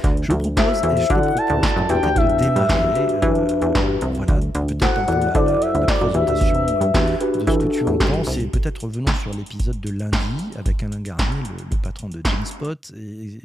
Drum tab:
HH |xxxxx-xxxxxxx-xx|xxxxx-xxxxxxx-xx|xxxxx-xxxxxxx-xx|xxxxxxxxxxxxxxox|
CP |----x-------x---|----x-------x---|----x-------x---|----x-------x---|
SD |----o-------o---|----o-------o---|----o-------o---|----o-------o---|
BD |o---o---o---o---|o---o---o---o---|o---o---o---o---|o---o---o---o---|

HH |xxxxxxxxxxxxx-xx|xxxxxxxxxxxxx-xx|
CP |----x-------x---|----x-------x---|
SD |----o-------o---|----o-------o---|
BD |o---o---o---o---|o---o---o---o---|